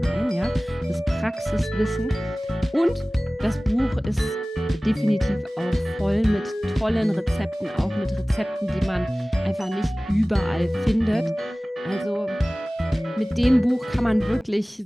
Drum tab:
CC |----------------|----------------|----------------|----------------|
HH |x-oxx-oxx-oxx-ox|x-oxx-oxx-ox----|x-oxx-oxx-oxx-ox|x-oxx-oxx-oxx-ox|
SD |----o------oo---|----o------oo---|----o------oo---|----o------oo---|
T2 |----------------|--------------o-|----------------|----------------|
FT |----------------|---------------o|----------------|----------------|
BD |o---o---o---o---|o---o---o---o---|o---o---o---o---|o---o---o---o---|

CC |----------------|----------------|x---------------|
HH |x-oxx-oxx-oxx-ox|x-oxx-ox--------|--oxx-oxx-oxx-ox|
SD |----o-------o---|----o-----------|----o------oo---|
T2 |----------------|----------------|----------------|
FT |----------------|----------------|----------------|
BD |o---o---o---o---|o---o-----------|o---o---o---o---|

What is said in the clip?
ein, ja, das Praxiswissen. Und das Buch ist definitiv auch voll mit tollen Rezepten, auch mit Rezepten, die man einfach nicht überall findet. Also mit dem Buch kann man wirklich